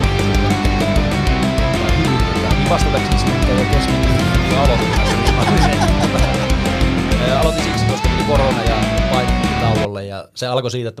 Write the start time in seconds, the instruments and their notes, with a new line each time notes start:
0.03 picked electric bass G1, distorted electric guitar G2 D3 G3, lead electric guitar G4 G5, kick, crash
0.19 picked electric bass G1, snare
0.34 picked electric bass G1, distorted electric guitar G2 D3 G3, kick, crash
0.50 distorted electric guitar G2 D3 G3, lead electric guitar F#4 F#5, snare
0.65 picked electric bass G1, distorted electric guitar G2 D3 G3, kick, crash
0.80 picked electric bass G1, lead electric guitar E4 E5, snare
0.96 picked electric bass D1, distorted electric guitar G2 D3 G3, lead electric guitar D4 D5, kick, crash
1.11 picked electric bass C#2, distorted electric guitar G2 D3 G3, lead electric guitar F#4 F#5, snare
1.27 picked electric bass C2, distorted electric guitar C3 G3 C4, kick, crash
1.41 picked electric bass C2, lead electric guitar E4 E5, snare
1.58 picked electric bass C2, distorted electric guitar C3 G3 C4, lead electric guitar E4 E5, kick, crash
1.73 picked electric bass F1, distorted electric guitar F2 C3 F3, lead electric guitar F4 F5, snare
1.89 picked electric bass F1, distorted electric guitar F2 C3 F3, lead electric guitar F4 F5, kick, crash
2.05 picked electric bass F1, lead electric guitar A4 A5, snare
2.19 picked electric bass C2, distorted electric guitar F2 C3 F3, kick, crash
2.23 overdriven electric guitar F3
2.35 picked electric bass F1, distorted electric guitar F2 C3 F3, snare
2.50 picked electric bass G1, distorted electric guitar G2 D3 G3, lead electric guitar G4 G5, kick, crash
2.66 picked electric bass G1, snare
2.81 picked electric bass G1, distorted electric guitar G2 D3 G3, kick, crash
2.96 distorted electric guitar G2 D3 G3, lead electric guitar F#4 F#5, snare
3.11 picked electric bass G1, distorted electric guitar G2 D3 G3, kick, crash
3.27 picked electric bass G1, lead electric guitar E4 E5, snare
3.42 picked electric bass D1, distorted electric guitar G2 D3 G3, lead electric guitar D4 D5, kick, crash
3.56 picked electric bass G1, distorted electric guitar G2 D3 G3, snare
3.61 lead electric guitar F#4 F#5
3.72 picked electric bass C2, distorted electric guitar C3 G3 C4, kick, crash
3.88 picked electric bass C2, lead electric guitar E4 E5, snare
4.03 picked electric bass F#1, distorted electric guitar C3 G3 C4, lead electric guitar E4 E5, kick, crash
4.18 picked electric bass F1, distorted electric guitar F2 C3 F3, lead electric guitar F4 F5, snare
4.33 picked electric bass F1, distorted electric guitar F2 C3 F3, lead electric guitar F4, kick, crash
4.37 lead electric guitar F5
4.50 picked electric bass F1, lead electric guitar A4 A5, snare
4.65 picked electric bass C2, distorted electric guitar F2 C3 F3, kick, crash
4.80 picked electric bass A1, distorted electric guitar F2 C3 F3, snare
4.94 picked electric bass G1, distorted electric guitar G2 D3 G3, kick, crash
4.98 lead electric guitar G4 G5
5.11 picked electric bass G1, snare
5.25 picked electric bass G1, distorted electric guitar G2 D3 G3, kick, crash
5.41 distorted electric guitar G2 D3 G3, lead electric guitar F#4 F#5, snare
5.56 picked electric bass G1, distorted electric guitar G2 D3 G3, kick, crash
5.73 picked electric bass G1, lead electric guitar E4 E5, snare
5.88 picked electric bass D1, distorted electric guitar G2 D3 G3, lead electric guitar D4 D5, kick, crash
6.02 picked electric bass G1, distorted electric guitar G2 D3 G3, lead electric guitar C4, snare
6.07 lead electric guitar C5
6.18 picked electric bass C2, distorted electric guitar C3 G3 C4, kick, crash
6.34 picked electric bass C2, snare
6.49 picked electric bass E1, distorted electric guitar C3 G3 C4, kick, crash
6.64 picked electric bass F1, distorted electric guitar F2 C3 F3, snare
6.79 picked electric bass F1, distorted electric guitar F2 C3 F3, kick, snare
6.97 picked electric bass F1, snare
7.11 picked electric bass A1, distorted electric guitar A2 E3 A3, kick, snare
7.27 picked electric bass A1, distorted electric guitar A2 E3 A3, lead electric guitar E4 E5, snare
7.42 kick, crash
7.58 picked electric bass D1, distorted electric guitar D2 A2 D3, lead electric guitar F#4 F#5, snare
7.74 picked electric bass D1, distorted electric guitar D2 A2, crash
7.89 lead electric guitar A4 A5, snare
8.04 picked electric bass E1, distorted electric guitar E2 B2 E3, kick, crash
8.20 picked electric bass D1, distorted electric guitar D2 A2, snare
8.35 picked electric bass D1, distorted electric guitar D2 A2 D3, kick, crash
8.39 lead electric guitar G5
8.51 lead electric guitar F#4 F#5, muted overdriven electric guitar stroke, muted distorted electric guitar stroke, muted picked electric bass stroke, snare
8.66 picked electric bass A1, distorted electric guitar A2 E3 A3, kick, crash
8.83 lead electric guitar E4 E5, snare
8.97 picked electric bass B1, distorted electric guitar B2 F#3 B3, lead electric guitar E4 E5, kick, crash
9.13 lead electric guitar F#4 F#5, snare
9.28 kick, crash
9.44 picked electric bass D1, distorted electric guitar D2 A2 D3, snare
9.60 picked electric bass D1, distorted electric guitar D2 A2, crash
9.75 picked electric bass E1, distorted electric guitar E2 B2 E3, lead electric guitar E4 E5, snare